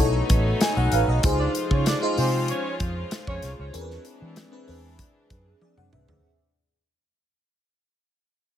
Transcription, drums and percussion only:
0.30 kick, closed hi-hat
0.61 snare, closed hi-hat
0.92 closed hi-hat
1.23 kick, closed hi-hat
1.55 closed hi-hat
1.71 kick
1.86 snare, closed hi-hat
2.18 open hi-hat
2.48 closed hi-hat
2.80 kick, closed hi-hat
3.11 snare, closed hi-hat
3.27 kick
3.42 snare, closed hi-hat
3.74 closed hi-hat
3.90 snare
4.05 closed hi-hat
4.36 snare, closed hi-hat
4.68 open hi-hat
4.99 kick, closed hi-hat
5.30 kick, closed hi-hat
5.62 high tom
5.77 mid tom
5.93 mid tom
6.08 floor tom

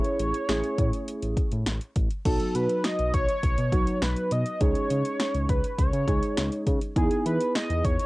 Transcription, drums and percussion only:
0.04 closed hi-hat
0.20 closed hi-hat
0.34 closed hi-hat
0.49 snare, closed hi-hat
0.64 closed hi-hat
0.78 kick, closed hi-hat
0.93 closed hi-hat
1.08 closed hi-hat
1.23 closed hi-hat
1.37 kick, closed hi-hat
1.52 closed hi-hat
1.67 snare, closed hi-hat
1.81 closed hi-hat
1.96 kick, closed hi-hat
2.11 closed hi-hat
2.25 kick, closed hi-hat, crash
2.40 closed hi-hat
2.55 closed hi-hat
2.69 closed hi-hat
2.84 snare, closed hi-hat
2.99 closed hi-hat
3.14 kick, closed hi-hat
3.28 closed hi-hat
3.43 kick, closed hi-hat
3.58 closed hi-hat
3.72 kick, closed hi-hat
3.87 closed hi-hat
4.02 snare, closed hi-hat
4.16 closed hi-hat
4.31 closed hi-hat
4.46 closed hi-hat
4.61 kick, closed hi-hat
4.75 closed hi-hat
4.90 closed hi-hat
5.05 closed hi-hat
5.20 snare, closed hi-hat
5.34 closed hi-hat
5.49 kick, closed hi-hat
5.64 closed hi-hat
5.78 kick, closed hi-hat
5.93 closed hi-hat
6.08 kick, closed hi-hat
6.23 closed hi-hat
6.37 snare, closed hi-hat
6.52 closed hi-hat
6.67 kick, closed hi-hat
6.81 closed hi-hat
6.96 kick, closed hi-hat
7.11 closed hi-hat
7.26 closed hi-hat
7.40 closed hi-hat
7.55 snare, closed hi-hat
7.70 closed hi-hat
7.84 kick, closed hi-hat
7.99 closed hi-hat

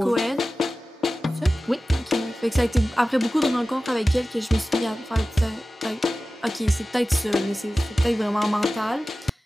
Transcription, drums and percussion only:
0.17 snare
0.38 snare
0.60 snare
1.03 snare
1.24 mid tom
1.45 kick, ride
1.90 kick, snare, ride
2.11 snare, ride
2.55 kick, snare, ride
2.77 kick, ride
3.21 snare, ride
3.42 snare, ride
3.86 snare, ride
4.07 kick, ride
4.51 kick, snare, ride
4.72 snare, ride
5.16 kick, snare, ride
5.37 kick, ride
5.81 snare, ride
6.02 snare, ride
6.47 snare, ride
6.68 kick, ride
7.12 kick, snare, ride
7.33 snare, ride
7.77 kick, snare, ride
7.98 kick, snare, ride
8.42 snare, ride
8.63 snare, ride
9.07 snare, ride

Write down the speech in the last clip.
psychoède. Ça? Oui. Ok, ouais. Fait que ça a été après beaucoup de rencontres avec elle que je me suis mis à faire peut-être-. Ok, c'est peut-être ça, là. C'est c'est peut-être vraiment mental.